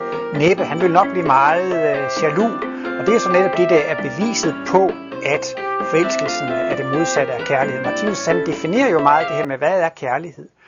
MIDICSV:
0, 0, Header, 1, 7, 480
1, 0, Start_track
1, 0, Tempo, 453858
1, 851, Time_signature, 4, 2, 24, 8
1, 9991, End_track
2, 0, Start_track
2, 0, Title_t, "Clarinet"
2, 0, Program_c, 0, 71
2, 0, Note_on_c, 0, 70, 86
2, 611, Note_off_c, 0, 70, 0
2, 1094, Note_on_c, 0, 73, 95
2, 1820, Note_on_c, 0, 76, 106
2, 1836, Note_off_c, 0, 73, 0
2, 2053, Note_on_c, 0, 72, 101
2, 2069, Note_off_c, 0, 76, 0
2, 2533, Note_off_c, 0, 72, 0
2, 3022, Note_on_c, 0, 72, 92
2, 3751, Note_on_c, 0, 76, 109
2, 3767, Note_off_c, 0, 72, 0
2, 3990, Note_on_c, 0, 74, 92
2, 4005, Note_off_c, 0, 76, 0
2, 4462, Note_off_c, 0, 74, 0
2, 5897, Note_on_c, 0, 67, 87
2, 6146, Note_on_c, 0, 72, 82
2, 6162, Note_off_c, 0, 67, 0
2, 6375, Note_off_c, 0, 72, 0
2, 6381, Note_on_c, 0, 76, 98
2, 6633, Note_on_c, 0, 77, 104
2, 6648, Note_off_c, 0, 76, 0
2, 6863, Note_off_c, 0, 77, 0
2, 6874, Note_on_c, 0, 76, 97
2, 7129, Note_on_c, 0, 74, 82
2, 7145, Note_off_c, 0, 76, 0
2, 7350, Note_on_c, 0, 72, 93
2, 7365, Note_off_c, 0, 74, 0
2, 7599, Note_on_c, 0, 70, 82
2, 7615, Note_off_c, 0, 72, 0
2, 7826, Note_off_c, 0, 70, 0
2, 7833, Note_on_c, 0, 71, 93
2, 8070, Note_on_c, 0, 72, 88
2, 8086, Note_off_c, 0, 71, 0
2, 8294, Note_on_c, 0, 74, 98
2, 8310, Note_off_c, 0, 72, 0
2, 8551, Note_on_c, 0, 73, 86
2, 8567, Note_off_c, 0, 74, 0
2, 8774, Note_off_c, 0, 73, 0
2, 8780, Note_on_c, 0, 69, 92
2, 8922, Note_off_c, 0, 69, 0
2, 9501, Note_on_c, 0, 76, 90
2, 9664, Note_on_c, 0, 77, 96
2, 9680, Note_off_c, 0, 76, 0
2, 9820, Note_on_c, 0, 76, 91
2, 9836, Note_off_c, 0, 77, 0
2, 9991, Note_off_c, 0, 76, 0
2, 9991, End_track
3, 0, Start_track
3, 0, Title_t, "Cuban tres"
3, 0, Program_c, 1, 25
3, 0, Note_on_c, 1, 67, 67
3, 113, Note_off_c, 1, 67, 0
3, 128, Note_on_c, 1, 70, 76
3, 595, Note_off_c, 1, 70, 0
3, 612, Note_on_c, 1, 64, 76
3, 845, Note_off_c, 1, 64, 0
3, 847, Note_on_c, 1, 61, 67
3, 1315, Note_off_c, 1, 61, 0
3, 1327, Note_on_c, 1, 64, 67
3, 1562, Note_off_c, 1, 64, 0
3, 1571, Note_on_c, 1, 72, 77
3, 2037, Note_off_c, 1, 72, 0
3, 2052, Note_on_c, 1, 67, 75
3, 2518, Note_off_c, 1, 67, 0
3, 2531, Note_on_c, 1, 62, 85
3, 2998, Note_off_c, 1, 62, 0
3, 3011, Note_on_c, 1, 65, 86
3, 3245, Note_off_c, 1, 65, 0
3, 3253, Note_on_c, 1, 74, 66
3, 3486, Note_off_c, 1, 74, 0
3, 3495, Note_on_c, 1, 67, 70
3, 3960, Note_off_c, 1, 67, 0
3, 3975, Note_on_c, 1, 70, 75
3, 4440, Note_off_c, 1, 70, 0
3, 4453, Note_on_c, 1, 64, 77
3, 4686, Note_off_c, 1, 64, 0
3, 4692, Note_on_c, 1, 61, 74
3, 5159, Note_off_c, 1, 61, 0
3, 5175, Note_on_c, 1, 64, 68
3, 5407, Note_off_c, 1, 64, 0
3, 5412, Note_on_c, 1, 72, 69
3, 5879, Note_off_c, 1, 72, 0
3, 5889, Note_on_c, 1, 67, 81
3, 6357, Note_off_c, 1, 67, 0
3, 6373, Note_on_c, 1, 62, 78
3, 6839, Note_off_c, 1, 62, 0
3, 6849, Note_on_c, 1, 65, 73
3, 7084, Note_off_c, 1, 65, 0
3, 7087, Note_on_c, 1, 74, 68
3, 7323, Note_off_c, 1, 74, 0
3, 7329, Note_on_c, 1, 67, 73
3, 7797, Note_off_c, 1, 67, 0
3, 7818, Note_on_c, 1, 70, 86
3, 8281, Note_off_c, 1, 70, 0
3, 8292, Note_on_c, 1, 64, 71
3, 8525, Note_off_c, 1, 64, 0
3, 8535, Note_on_c, 1, 61, 73
3, 9000, Note_off_c, 1, 61, 0
3, 9013, Note_on_c, 1, 64, 72
3, 9246, Note_off_c, 1, 64, 0
3, 9256, Note_on_c, 1, 72, 63
3, 9720, Note_off_c, 1, 72, 0
3, 9733, Note_on_c, 1, 67, 83
3, 9991, Note_off_c, 1, 67, 0
3, 9991, End_track
4, 0, Start_track
4, 0, Title_t, "Nylon-string guitar"
4, 0, Program_c, 2, 24
4, 356, Note_on_c, 2, 55, 51
4, 362, Note_on_c, 2, 58, 49
4, 370, Note_on_c, 2, 62, 60
4, 373, Note_on_c, 2, 67, 51
4, 588, Note_off_c, 2, 67, 0
4, 594, Note_off_c, 2, 55, 0
4, 597, Note_off_c, 2, 58, 0
4, 597, Note_off_c, 2, 62, 0
4, 601, Note_on_c, 2, 67, 78
4, 609, Note_on_c, 2, 62, 69
4, 616, Note_on_c, 2, 55, 60
4, 616, Note_on_c, 2, 58, 65
4, 833, Note_off_c, 2, 55, 0
4, 837, Note_off_c, 2, 67, 0
4, 841, Note_off_c, 2, 58, 0
4, 841, Note_off_c, 2, 62, 0
4, 841, Note_on_c, 2, 52, 68
4, 846, Note_on_c, 2, 55, 65
4, 851, Note_on_c, 2, 61, 76
4, 857, Note_on_c, 2, 64, 69
4, 1068, Note_off_c, 2, 64, 0
4, 1077, Note_off_c, 2, 52, 0
4, 1078, Note_off_c, 2, 61, 0
4, 1079, Note_off_c, 2, 55, 0
4, 1081, Note_on_c, 2, 64, 78
4, 1090, Note_on_c, 2, 61, 78
4, 1098, Note_on_c, 2, 55, 66
4, 1794, Note_off_c, 2, 55, 0
4, 1794, Note_off_c, 2, 64, 0
4, 1802, Note_off_c, 2, 61, 0
4, 2278, Note_on_c, 2, 52, 51
4, 2287, Note_on_c, 2, 55, 51
4, 2289, Note_on_c, 2, 60, 53
4, 2294, Note_on_c, 2, 64, 58
4, 2510, Note_off_c, 2, 64, 0
4, 2513, Note_off_c, 2, 60, 0
4, 2514, Note_off_c, 2, 55, 0
4, 2516, Note_off_c, 2, 52, 0
4, 2523, Note_on_c, 2, 64, 77
4, 2526, Note_on_c, 2, 60, 73
4, 2527, Note_on_c, 2, 55, 72
4, 2536, Note_on_c, 2, 52, 62
4, 2758, Note_off_c, 2, 64, 0
4, 2759, Note_off_c, 2, 52, 0
4, 2760, Note_off_c, 2, 60, 0
4, 2761, Note_off_c, 2, 55, 0
4, 2763, Note_on_c, 2, 50, 71
4, 2772, Note_on_c, 2, 57, 83
4, 2775, Note_on_c, 2, 60, 85
4, 2782, Note_on_c, 2, 65, 75
4, 2986, Note_off_c, 2, 65, 0
4, 2996, Note_off_c, 2, 60, 0
4, 2999, Note_off_c, 2, 50, 0
4, 2999, Note_on_c, 2, 65, 73
4, 3003, Note_off_c, 2, 57, 0
4, 3009, Note_on_c, 2, 60, 72
4, 3016, Note_on_c, 2, 57, 68
4, 3717, Note_off_c, 2, 65, 0
4, 3722, Note_off_c, 2, 60, 0
4, 3725, Note_off_c, 2, 57, 0
4, 4206, Note_on_c, 2, 55, 59
4, 4216, Note_on_c, 2, 58, 51
4, 4220, Note_on_c, 2, 62, 54
4, 4223, Note_on_c, 2, 67, 52
4, 4425, Note_off_c, 2, 67, 0
4, 4434, Note_off_c, 2, 62, 0
4, 4438, Note_on_c, 2, 67, 80
4, 4441, Note_off_c, 2, 55, 0
4, 4441, Note_off_c, 2, 58, 0
4, 4446, Note_on_c, 2, 62, 72
4, 4454, Note_on_c, 2, 58, 70
4, 4457, Note_on_c, 2, 55, 60
4, 4676, Note_off_c, 2, 67, 0
4, 4678, Note_off_c, 2, 55, 0
4, 4681, Note_off_c, 2, 62, 0
4, 4685, Note_off_c, 2, 58, 0
4, 4686, Note_on_c, 2, 52, 75
4, 4691, Note_on_c, 2, 55, 74
4, 4699, Note_on_c, 2, 61, 65
4, 4704, Note_on_c, 2, 64, 70
4, 4920, Note_off_c, 2, 52, 0
4, 4923, Note_off_c, 2, 55, 0
4, 4927, Note_off_c, 2, 61, 0
4, 4929, Note_off_c, 2, 64, 0
4, 4942, Note_on_c, 2, 64, 71
4, 4951, Note_on_c, 2, 61, 68
4, 4959, Note_on_c, 2, 55, 64
4, 5646, Note_off_c, 2, 55, 0
4, 5648, Note_off_c, 2, 64, 0
4, 5653, Note_off_c, 2, 61, 0
4, 6129, Note_on_c, 2, 52, 50
4, 6133, Note_on_c, 2, 55, 48
4, 6141, Note_on_c, 2, 60, 49
4, 6147, Note_on_c, 2, 64, 57
4, 6359, Note_off_c, 2, 64, 0
4, 6362, Note_off_c, 2, 52, 0
4, 6364, Note_off_c, 2, 55, 0
4, 6368, Note_off_c, 2, 60, 0
4, 6372, Note_on_c, 2, 64, 68
4, 6382, Note_on_c, 2, 60, 65
4, 6385, Note_on_c, 2, 55, 61
4, 6389, Note_on_c, 2, 52, 56
4, 6603, Note_off_c, 2, 64, 0
4, 6609, Note_off_c, 2, 60, 0
4, 6610, Note_off_c, 2, 52, 0
4, 6610, Note_off_c, 2, 55, 0
4, 6614, Note_on_c, 2, 50, 68
4, 6619, Note_on_c, 2, 57, 75
4, 6625, Note_on_c, 2, 60, 70
4, 6628, Note_on_c, 2, 65, 86
4, 6830, Note_off_c, 2, 65, 0
4, 6838, Note_off_c, 2, 60, 0
4, 6842, Note_on_c, 2, 65, 81
4, 6845, Note_off_c, 2, 50, 0
4, 6847, Note_off_c, 2, 57, 0
4, 6851, Note_on_c, 2, 60, 73
4, 6863, Note_on_c, 2, 57, 62
4, 7558, Note_off_c, 2, 65, 0
4, 7563, Note_off_c, 2, 60, 0
4, 7565, Note_off_c, 2, 57, 0
4, 8041, Note_on_c, 2, 55, 52
4, 8052, Note_on_c, 2, 58, 56
4, 8055, Note_on_c, 2, 62, 54
4, 8058, Note_on_c, 2, 67, 60
4, 8273, Note_off_c, 2, 67, 0
4, 8278, Note_off_c, 2, 55, 0
4, 8282, Note_off_c, 2, 62, 0
4, 8283, Note_off_c, 2, 58, 0
4, 8286, Note_on_c, 2, 67, 67
4, 8294, Note_on_c, 2, 62, 69
4, 8299, Note_on_c, 2, 58, 57
4, 8303, Note_on_c, 2, 55, 55
4, 8515, Note_off_c, 2, 55, 0
4, 8520, Note_off_c, 2, 67, 0
4, 8524, Note_off_c, 2, 58, 0
4, 8524, Note_off_c, 2, 62, 0
4, 8526, Note_on_c, 2, 52, 67
4, 8528, Note_on_c, 2, 55, 61
4, 8537, Note_on_c, 2, 61, 75
4, 8541, Note_on_c, 2, 64, 76
4, 8754, Note_off_c, 2, 64, 0
4, 8760, Note_off_c, 2, 52, 0
4, 8761, Note_off_c, 2, 55, 0
4, 8765, Note_off_c, 2, 61, 0
4, 8767, Note_on_c, 2, 64, 75
4, 8777, Note_on_c, 2, 61, 73
4, 8783, Note_on_c, 2, 55, 64
4, 9479, Note_off_c, 2, 55, 0
4, 9480, Note_off_c, 2, 64, 0
4, 9485, Note_off_c, 2, 61, 0
4, 9991, End_track
5, 0, Start_track
5, 0, Title_t, "Upright bass"
5, 0, Program_c, 3, 32
5, 0, Note_on_c, 3, 31, 98
5, 326, Note_off_c, 3, 31, 0
5, 363, Note_on_c, 3, 33, 89
5, 1502, Note_off_c, 3, 33, 0
5, 1565, Note_on_c, 3, 36, 86
5, 2015, Note_off_c, 3, 36, 0
5, 2047, Note_on_c, 3, 36, 73
5, 2273, Note_off_c, 3, 36, 0
5, 2284, Note_on_c, 3, 38, 82
5, 3423, Note_off_c, 3, 38, 0
5, 3489, Note_on_c, 3, 31, 91
5, 4169, Note_off_c, 3, 31, 0
5, 4210, Note_on_c, 3, 33, 92
5, 5346, Note_off_c, 3, 33, 0
5, 5407, Note_on_c, 3, 36, 101
5, 5857, Note_off_c, 3, 36, 0
5, 5886, Note_on_c, 3, 36, 69
5, 6113, Note_off_c, 3, 36, 0
5, 6128, Note_on_c, 3, 38, 86
5, 7265, Note_off_c, 3, 38, 0
5, 7330, Note_on_c, 3, 31, 97
5, 8009, Note_off_c, 3, 31, 0
5, 8058, Note_on_c, 3, 33, 89
5, 9189, Note_off_c, 3, 33, 0
5, 9254, Note_on_c, 3, 36, 93
5, 9931, Note_off_c, 3, 36, 0
5, 9991, End_track
6, 0, Start_track
6, 0, Title_t, "Muted nylon-string guitar strokes"
6, 1802, Note_on_c, 9, 29, 52
6, 1907, Note_off_c, 9, 29, 0
6, 3726, Note_on_c, 9, 29, 63
6, 3832, Note_off_c, 9, 29, 0
6, 5656, Note_on_c, 9, 29, 52
6, 5762, Note_off_c, 9, 29, 0
6, 7562, Note_on_c, 9, 29, 56
6, 7668, Note_off_c, 9, 29, 0
6, 9488, Note_on_c, 9, 29, 60
6, 9593, Note_off_c, 9, 29, 0
6, 9991, End_track
7, 0, Start_track
7, 0, Title_t, "Drums"
7, 131, Note_on_c, 9, 63, 31
7, 131, Note_on_c, 9, 64, 68
7, 135, Note_on_c, 9, 60, 36
7, 237, Note_off_c, 9, 63, 0
7, 237, Note_off_c, 9, 64, 0
7, 241, Note_off_c, 9, 60, 0
7, 364, Note_on_c, 9, 75, 57
7, 371, Note_on_c, 9, 60, 34
7, 371, Note_on_c, 9, 61, 87
7, 372, Note_on_c, 9, 63, 74
7, 470, Note_off_c, 9, 75, 0
7, 477, Note_off_c, 9, 60, 0
7, 477, Note_off_c, 9, 61, 0
7, 478, Note_off_c, 9, 63, 0
7, 614, Note_on_c, 9, 63, 82
7, 720, Note_off_c, 9, 63, 0
7, 853, Note_on_c, 9, 60, 66
7, 862, Note_on_c, 9, 63, 33
7, 958, Note_off_c, 9, 60, 0
7, 967, Note_off_c, 9, 63, 0
7, 1088, Note_on_c, 9, 75, 66
7, 1090, Note_on_c, 9, 60, 33
7, 1101, Note_on_c, 9, 63, 34
7, 1194, Note_off_c, 9, 75, 0
7, 1195, Note_off_c, 9, 60, 0
7, 1207, Note_off_c, 9, 63, 0
7, 1330, Note_on_c, 9, 60, 57
7, 1335, Note_on_c, 9, 63, 100
7, 1436, Note_off_c, 9, 60, 0
7, 1441, Note_off_c, 9, 63, 0
7, 1569, Note_on_c, 9, 60, 29
7, 1579, Note_on_c, 9, 63, 33
7, 1675, Note_off_c, 9, 60, 0
7, 1685, Note_off_c, 9, 63, 0
7, 1811, Note_on_c, 9, 60, 65
7, 1817, Note_on_c, 9, 63, 34
7, 1917, Note_off_c, 9, 60, 0
7, 1923, Note_off_c, 9, 63, 0
7, 2046, Note_on_c, 9, 60, 32
7, 2048, Note_on_c, 9, 75, 69
7, 2055, Note_on_c, 9, 63, 33
7, 2152, Note_off_c, 9, 60, 0
7, 2154, Note_off_c, 9, 75, 0
7, 2161, Note_off_c, 9, 63, 0
7, 2289, Note_on_c, 9, 60, 35
7, 2289, Note_on_c, 9, 61, 81
7, 2294, Note_on_c, 9, 63, 76
7, 2394, Note_off_c, 9, 60, 0
7, 2394, Note_off_c, 9, 61, 0
7, 2400, Note_off_c, 9, 63, 0
7, 2534, Note_on_c, 9, 63, 74
7, 2640, Note_off_c, 9, 63, 0
7, 2769, Note_on_c, 9, 60, 67
7, 2771, Note_on_c, 9, 75, 61
7, 2773, Note_on_c, 9, 63, 35
7, 2875, Note_off_c, 9, 60, 0
7, 2877, Note_off_c, 9, 75, 0
7, 2878, Note_off_c, 9, 63, 0
7, 3008, Note_on_c, 9, 60, 39
7, 3017, Note_on_c, 9, 63, 32
7, 3114, Note_off_c, 9, 60, 0
7, 3123, Note_off_c, 9, 63, 0
7, 3249, Note_on_c, 9, 60, 50
7, 3259, Note_on_c, 9, 63, 97
7, 3355, Note_off_c, 9, 60, 0
7, 3365, Note_off_c, 9, 63, 0
7, 3493, Note_on_c, 9, 60, 31
7, 3500, Note_on_c, 9, 63, 34
7, 3598, Note_off_c, 9, 60, 0
7, 3606, Note_off_c, 9, 63, 0
7, 3733, Note_on_c, 9, 60, 64
7, 3736, Note_on_c, 9, 75, 68
7, 3738, Note_on_c, 9, 63, 32
7, 3738, Note_on_c, 9, 64, 75
7, 3839, Note_off_c, 9, 60, 0
7, 3841, Note_off_c, 9, 75, 0
7, 3844, Note_off_c, 9, 63, 0
7, 3844, Note_off_c, 9, 64, 0
7, 3977, Note_on_c, 9, 60, 36
7, 3979, Note_on_c, 9, 63, 34
7, 4082, Note_off_c, 9, 60, 0
7, 4085, Note_off_c, 9, 63, 0
7, 4213, Note_on_c, 9, 60, 33
7, 4213, Note_on_c, 9, 61, 82
7, 4214, Note_on_c, 9, 63, 84
7, 4215, Note_on_c, 9, 75, 62
7, 4319, Note_off_c, 9, 60, 0
7, 4319, Note_off_c, 9, 61, 0
7, 4320, Note_off_c, 9, 63, 0
7, 4321, Note_off_c, 9, 75, 0
7, 4456, Note_on_c, 9, 63, 86
7, 4561, Note_off_c, 9, 63, 0
7, 4686, Note_on_c, 9, 60, 71
7, 4699, Note_on_c, 9, 63, 37
7, 4791, Note_off_c, 9, 60, 0
7, 4805, Note_off_c, 9, 63, 0
7, 4929, Note_on_c, 9, 60, 41
7, 4931, Note_on_c, 9, 75, 70
7, 4936, Note_on_c, 9, 63, 36
7, 5034, Note_off_c, 9, 60, 0
7, 5037, Note_off_c, 9, 75, 0
7, 5042, Note_off_c, 9, 63, 0
7, 5169, Note_on_c, 9, 60, 61
7, 5171, Note_on_c, 9, 63, 102
7, 5274, Note_off_c, 9, 60, 0
7, 5277, Note_off_c, 9, 63, 0
7, 5412, Note_on_c, 9, 60, 35
7, 5417, Note_on_c, 9, 63, 35
7, 5518, Note_off_c, 9, 60, 0
7, 5523, Note_off_c, 9, 63, 0
7, 5648, Note_on_c, 9, 60, 64
7, 5658, Note_on_c, 9, 63, 30
7, 5754, Note_off_c, 9, 60, 0
7, 5764, Note_off_c, 9, 63, 0
7, 5894, Note_on_c, 9, 75, 62
7, 5895, Note_on_c, 9, 60, 34
7, 5897, Note_on_c, 9, 63, 33
7, 5999, Note_off_c, 9, 75, 0
7, 6001, Note_off_c, 9, 60, 0
7, 6003, Note_off_c, 9, 63, 0
7, 6133, Note_on_c, 9, 63, 76
7, 6136, Note_on_c, 9, 60, 33
7, 6136, Note_on_c, 9, 61, 86
7, 6238, Note_off_c, 9, 63, 0
7, 6241, Note_off_c, 9, 60, 0
7, 6241, Note_off_c, 9, 61, 0
7, 6377, Note_on_c, 9, 63, 71
7, 6483, Note_off_c, 9, 63, 0
7, 6614, Note_on_c, 9, 75, 71
7, 6617, Note_on_c, 9, 60, 66
7, 6618, Note_on_c, 9, 63, 38
7, 6720, Note_off_c, 9, 75, 0
7, 6723, Note_off_c, 9, 60, 0
7, 6724, Note_off_c, 9, 63, 0
7, 6857, Note_on_c, 9, 60, 36
7, 6861, Note_on_c, 9, 63, 33
7, 6962, Note_off_c, 9, 60, 0
7, 6967, Note_off_c, 9, 63, 0
7, 7094, Note_on_c, 9, 63, 90
7, 7099, Note_on_c, 9, 60, 50
7, 7200, Note_off_c, 9, 63, 0
7, 7205, Note_off_c, 9, 60, 0
7, 7339, Note_on_c, 9, 60, 31
7, 7341, Note_on_c, 9, 63, 33
7, 7445, Note_off_c, 9, 60, 0
7, 7447, Note_off_c, 9, 63, 0
7, 7569, Note_on_c, 9, 75, 60
7, 7579, Note_on_c, 9, 60, 70
7, 7582, Note_on_c, 9, 63, 33
7, 7582, Note_on_c, 9, 64, 82
7, 7674, Note_off_c, 9, 75, 0
7, 7685, Note_off_c, 9, 60, 0
7, 7688, Note_off_c, 9, 63, 0
7, 7688, Note_off_c, 9, 64, 0
7, 7814, Note_on_c, 9, 63, 35
7, 7814, Note_on_c, 9, 64, 72
7, 7815, Note_on_c, 9, 60, 36
7, 7919, Note_off_c, 9, 63, 0
7, 7919, Note_off_c, 9, 64, 0
7, 7921, Note_off_c, 9, 60, 0
7, 8052, Note_on_c, 9, 75, 62
7, 8059, Note_on_c, 9, 60, 34
7, 8059, Note_on_c, 9, 61, 76
7, 8059, Note_on_c, 9, 63, 79
7, 8158, Note_off_c, 9, 75, 0
7, 8165, Note_off_c, 9, 60, 0
7, 8165, Note_off_c, 9, 61, 0
7, 8165, Note_off_c, 9, 63, 0
7, 8298, Note_on_c, 9, 63, 89
7, 8404, Note_off_c, 9, 63, 0
7, 8534, Note_on_c, 9, 60, 65
7, 8539, Note_on_c, 9, 63, 34
7, 8640, Note_off_c, 9, 60, 0
7, 8645, Note_off_c, 9, 63, 0
7, 8773, Note_on_c, 9, 75, 69
7, 8776, Note_on_c, 9, 63, 35
7, 8777, Note_on_c, 9, 60, 35
7, 8879, Note_off_c, 9, 75, 0
7, 8882, Note_off_c, 9, 63, 0
7, 8883, Note_off_c, 9, 60, 0
7, 9010, Note_on_c, 9, 63, 112
7, 9018, Note_on_c, 9, 60, 53
7, 9116, Note_off_c, 9, 63, 0
7, 9124, Note_off_c, 9, 60, 0
7, 9256, Note_on_c, 9, 63, 34
7, 9265, Note_on_c, 9, 60, 31
7, 9362, Note_off_c, 9, 63, 0
7, 9371, Note_off_c, 9, 60, 0
7, 9492, Note_on_c, 9, 63, 31
7, 9505, Note_on_c, 9, 60, 67
7, 9598, Note_off_c, 9, 63, 0
7, 9611, Note_off_c, 9, 60, 0
7, 9731, Note_on_c, 9, 63, 37
7, 9733, Note_on_c, 9, 75, 73
7, 9743, Note_on_c, 9, 60, 36
7, 9837, Note_off_c, 9, 63, 0
7, 9839, Note_off_c, 9, 75, 0
7, 9849, Note_off_c, 9, 60, 0
7, 9991, End_track
0, 0, End_of_file